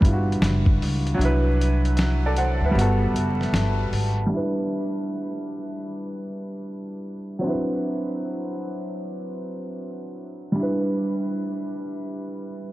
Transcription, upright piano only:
0.00 1.21 G3 medium
0.00 0.02 D4 medium
0.00 1.16 D4 soft
0.00 0.04 E4 medium
0.00 1.22 B4 medium
0.04 1.20 E4 soft
0.04 0.13 F4 soft
0.13 1.25 F#4 medium
1.14 2.70 F#3 medium
1.14 2.71 D4 medium
1.21 2.73 E4 medium
1.21 1.99 B4 medium
2.26 2.38 A4 medium
2.26 2.38 D5 medium
2.38 2.61 C5 medium
2.38 2.61 F#5 medium
2.65 3.01 B4 medium
2.65 3.00 E5 medium
2.71 4.25 G3 medium
2.71 4.28 B3 medium
2.78 4.30 F#4 medium
2.78 4.31 A4 medium
4.27 7.37 G3 medium
4.27 7.38 D4 medium
4.34 7.40 E4 medium
4.34 7.42 B4 medium
7.39 10.49 F#3 medium
7.39 10.50 C4 medium
7.44 10.51 D4 medium
7.44 10.52 E4 medium
7.49 10.54 B4 medium
10.52 12.72 G3 medium
10.52 12.72 D4 medium
10.59 12.72 E4 medium
10.59 12.50 B4 medium

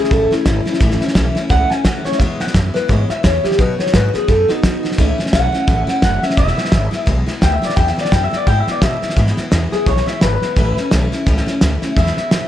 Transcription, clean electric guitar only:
0.00 0.11 G#4 loud
0.12 0.32 A4 medium
0.32 0.96 E4 loud
1.50 1.70 F#5 loud
1.70 1.85 G#5 medium
1.85 2.05 F#5 medium
2.05 2.19 C#5 medium
2.19 2.41 E5 medium
2.41 2.55 F#5 loud
2.55 2.75 E5 medium
2.74 2.90 B4 loud
2.90 3.10 C#5 loud
3.10 3.24 E5 medium
3.24 3.44 C#5 loud
3.44 3.59 G4 medium
3.60 3.79 B4 medium
3.79 3.93 C#5 medium
3.94 4.14 B4 medium
4.14 4.28 G#4 medium
4.29 4.49 A4 loud
4.49 5.13 D#4 medium
5.33 6.01 F#5 loud
6.03 6.23 F#5 medium
6.23 6.37 E5 medium
6.38 7.06 E5 loud
7.43 7.53 G5 loud
7.54 7.65 E5 medium
7.65 7.76 D5 medium
7.76 7.88 G5 loud
7.88 8.00 E5 medium
8.01 8.12 D5 loud
8.12 8.23 G5 medium
8.24 8.35 E5 loud
8.36 8.47 D5 loud
8.47 8.59 G5 loud
8.60 8.71 E5 medium
8.71 8.82 D5 medium
8.83 9.16 E5 medium
9.73 9.87 G#4 loud
9.87 10.07 C#5 loud
10.08 10.22 E5 medium
10.22 10.90 B4 medium
11.98 12.47 E5 loud

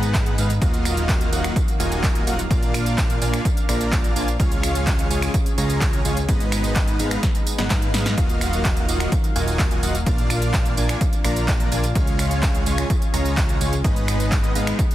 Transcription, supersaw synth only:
0.00 0.35 G#3 loud
0.00 0.35 B3 medium
0.00 0.35 D#4 medium
0.00 0.35 B4 medium
0.00 0.35 F#5 loud
0.38 0.51 G#3 loud
0.38 0.51 B3 medium
0.38 0.51 D#4 medium
0.38 0.51 B4 medium
0.38 0.51 F5 loud
0.62 1.30 A#3 loud
0.62 1.30 F4 medium
0.62 1.30 F#4 medium
0.62 1.30 D#5 medium
0.62 1.30 F5 loud
1.33 1.53 A#3 loud
1.33 1.53 F4 medium
1.33 1.53 F#4 medium
1.33 1.53 D#5 medium
1.33 1.53 F#5 loud
1.80 2.24 A#3 loud
1.80 2.24 F4 medium
1.80 2.24 F#4 medium
1.80 2.24 D#5 medium
1.80 2.24 G#5 loud
2.27 2.40 A#3 medium
2.27 2.40 F4 medium
2.27 2.40 F#4 medium
2.27 2.40 D#5 medium
2.27 2.40 F#5 loud
2.51 3.19 A#3 medium
2.51 3.19 D4 medium
2.51 3.19 F4 medium
2.51 3.19 D5 medium
2.51 3.19 F5 loud
3.22 3.42 A#3 medium
3.22 3.42 D4 medium
3.22 3.42 F4 medium
3.22 3.42 D5 medium
3.22 3.42 G#5 loud
3.69 4.13 A#3 loud
3.69 4.13 D4 medium
3.69 4.13 F4 medium
3.69 4.13 D5 medium
3.69 4.13 A#5 loud
4.16 4.29 A#3 medium
4.16 4.29 D4 medium
4.16 4.29 F4 medium
4.16 4.29 D5 medium
4.16 4.29 G#5 loud
4.40 5.08 G#3 medium
4.40 5.08 C#4 medium
4.40 5.08 F4 medium
4.40 5.08 C#5 medium
4.40 5.08 F5 loud
5.11 5.31 G#3 loud
5.11 5.31 C#4 medium
5.11 5.31 F4 medium
5.11 5.31 C#5 medium
5.11 5.31 G#5 loud
5.58 6.02 G#3 loud
5.58 6.02 C#4 medium
5.58 6.02 F4 medium
5.58 6.02 C#5 medium
5.58 6.02 A#5 loud
6.05 6.18 G#3 loud
6.05 6.18 C#4 medium
6.05 6.18 F4 medium
6.05 6.18 C#5 medium
6.05 6.18 G#5 loud
6.29 6.97 G#3 medium
6.29 6.97 B3 medium
6.29 6.97 D#4 medium
6.29 6.97 B4 medium
6.29 6.97 D#5 loud
6.99 7.20 G#3 medium
6.99 7.20 B3 medium
6.99 7.20 D#4 medium
6.99 7.20 B4 medium
6.99 7.20 F5 loud
7.58 7.68 G#3 medium
7.58 7.68 B3 medium
7.58 7.68 D#4 medium
7.58 7.68 B4 medium
7.58 7.68 F#5 medium
7.70 7.91 G#3 medium
7.70 7.91 B3 medium
7.70 7.91 D#4 medium
7.70 7.91 B4 medium
7.70 7.91 F5 medium
7.94 8.14 G#3 medium
7.94 8.14 B3 medium
7.94 8.14 D#4 medium
7.94 8.14 B4 medium
7.94 8.14 F5 medium
8.18 8.86 A#3 medium
8.18 8.86 F4 medium
8.18 8.86 F#4 medium
8.18 8.86 D#5 medium
8.18 8.86 F5 loud
8.88 9.09 A#3 loud
8.88 9.09 F4 medium
8.88 9.09 F#4 medium
8.88 9.09 D#5 medium
8.88 9.09 F#5 loud
9.36 9.80 A#3 loud
9.36 9.80 F4 medium
9.36 9.80 F#4 medium
9.36 9.80 D#5 medium
9.36 9.80 G#5 loud
9.83 9.96 A#3 medium
9.83 9.96 F4 medium
9.83 9.96 F#4 medium
9.83 9.96 D#5 medium
9.83 9.96 F#5 loud
10.07 10.75 A#3 loud
10.07 10.75 D4 medium
10.07 10.75 F4 medium
10.07 10.75 D5 medium
10.07 10.75 F5 loud
10.77 10.98 A#3 loud
10.77 10.98 D4 medium
10.77 10.98 F4 medium
10.77 10.98 D5 medium
10.77 10.98 G#5 loud
11.25 11.69 A#3 loud
11.25 11.69 D4 medium
11.25 11.69 F4 medium
11.25 11.69 D5 medium
11.25 11.69 A#5 loud
11.72 11.85 A#3 medium
11.72 11.85 D4 medium
11.72 11.85 F4 medium
11.72 11.85 D5 medium
11.72 11.85 G#5 loud
11.96 12.64 G#3 medium
11.96 12.64 C#4 medium
11.96 12.64 F4 medium
11.96 12.64 C#5 medium
11.96 12.64 F5 loud
12.66 12.87 G#3 medium
12.66 12.87 C#4 medium
12.66 12.87 F4 medium
12.66 12.87 C#5 medium
12.66 12.87 G#5 loud
13.14 13.58 G#3 loud
13.14 13.58 C#4 medium
13.14 13.58 F4 medium
13.14 13.58 C#5 medium
13.14 13.58 A#5 loud
13.61 13.74 G#3 loud
13.61 13.74 C#4 medium
13.61 13.74 F4 medium
13.61 13.74 C#5 medium
13.61 13.74 G#5 loud
13.85 14.53 G#3 medium
13.85 14.53 B3 medium
13.85 14.53 D#4 medium
13.85 14.53 B4 medium
13.85 14.53 D#5 loud
14.55 14.76 G#3 loud
14.55 14.76 B3 medium
14.55 14.76 D#4 medium
14.55 14.76 B4 medium
14.55 14.76 F5 loud

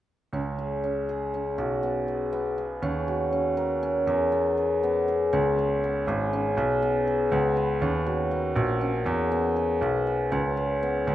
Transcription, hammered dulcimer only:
0.33 0.83 C#4 medium
0.59 1.09 G#4 soft
0.84 1.34 C#4 soft
1.09 2.08 G#4 soft
1.34 2.82 C#4 soft
1.58 3.07 F#4 medium
1.83 2.32 B3 soft
2.08 2.57 G#4 soft
2.33 3.63 B3 medium
2.58 4.07 G#4 soft
2.83 3.32 C#4 medium
3.08 6.33 F#4 medium
3.32 3.82 C#4 soft
3.57 4.38 A#4 medium
3.83 5.32 C#4 medium
4.07 4.57 G#4 medium
4.32 4.83 B3 medium
4.57 5.08 G#4 soft
4.83 5.83 B3 medium
5.08 5.58 G#4 medium
5.33 6.33 C#4 medium
5.59 6.08 G#4 soft
5.84 6.82 B3 medium
6.08 6.57 G#4 medium
6.33 7.81 C#4 medium
6.58 7.07 G#4 medium
6.82 7.32 B3 soft
7.07 9.06 G#4 soft
7.32 8.37 B3 medium
7.57 8.37 B4 medium
7.82 8.81 C#4 medium
8.06 8.56 F#4 medium
8.31 9.38 A#3 medium
8.56 11.14 F#4 medium
8.81 10.31 C#4 medium
9.06 9.56 G#4 medium
9.32 9.82 B3 medium
9.56 10.57 G#4 soft
9.82 10.82 B3 medium
10.07 11.14 B4 soft
10.32 11.14 C#4 medium
10.57 11.07 G#4 medium
10.83 11.14 B3 medium
11.07 11.14 G#4 medium

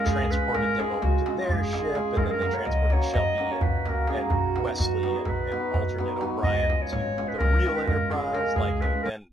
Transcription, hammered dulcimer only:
0.00 0.30 G#3 medium
0.31 0.78 G#3 medium
0.31 0.50 C#4 medium
0.31 0.50 F4 soft
0.31 0.50 G#4 medium
0.79 1.25 G#3 medium
0.79 0.98 C#4 medium
0.79 0.98 F4 medium
0.79 0.98 G#4 medium
1.27 1.72 G#3 medium
1.27 1.46 C#4 medium
1.27 1.46 F4 medium
1.27 1.46 G#4 medium
1.73 1.95 G#3 medium
1.73 1.92 C#4 medium
1.73 1.92 F4 medium
1.73 1.92 G#4 medium
1.96 2.23 G#3 medium
1.96 2.14 C#4 medium
1.96 2.14 F4 medium
1.96 2.15 G#4 medium
2.44 2.90 F#3 medium
2.44 2.63 A#3 medium
2.44 2.63 C#4 soft
2.44 2.63 F#4 medium
2.91 3.37 F#3 medium
2.91 3.10 A#3 medium
2.91 3.10 C#4 medium
2.91 3.11 F#4 medium
3.38 3.85 F#3 medium
3.38 3.58 A#3 medium
3.38 3.58 C#4 medium
3.38 3.58 F#4 medium
3.86 4.08 F#3 medium
3.86 4.05 A#3 medium
3.86 4.05 C#4 medium
3.86 4.06 F#4 medium
4.09 4.36 F#3 medium
4.09 4.27 A#3 medium
4.09 4.27 C#4 medium
4.09 4.27 F#4 medium
4.56 5.02 F#3 soft
4.56 4.75 B3 soft
4.56 4.75 D#4 soft
4.56 4.75 F#4 medium
5.04 5.50 F#3 medium
5.04 5.23 B3 medium
5.04 5.23 D#4 medium
5.04 5.24 F#4 medium
5.52 5.98 F#3 medium
5.52 5.71 B3 medium
5.52 5.71 D#4 medium
5.52 5.71 F#4 medium
5.99 6.20 F#3 medium
5.99 6.17 B3 medium
5.99 6.18 D#4 medium
5.99 6.18 F#4 medium
6.21 6.49 F#3 medium
6.21 6.40 B3 medium
6.21 6.40 D#4 medium
6.21 6.40 F#4 medium
6.68 7.16 G#3 medium
6.68 6.88 C#4 soft
6.68 6.88 F4 soft
6.68 6.88 G#4 medium
7.18 7.65 G#3 medium
7.18 7.37 C#4 medium
7.18 7.37 F4 medium
7.18 7.37 G#4 medium
7.66 8.12 G#3 medium
7.66 7.85 C#4 medium
7.66 7.85 F4 medium
7.66 7.86 G#4 medium
8.13 8.33 G#3 medium
8.13 8.31 C#4 medium
8.13 8.31 F4 medium
8.13 8.32 G#4 medium
8.34 8.82 G#3 medium
8.34 8.53 C#4 medium
8.34 8.54 F4 medium
8.34 8.54 G#4 medium
8.83 9.11 G#3 medium
8.83 9.02 C#4 medium
8.83 9.02 F4 soft
8.83 9.02 G#4 medium

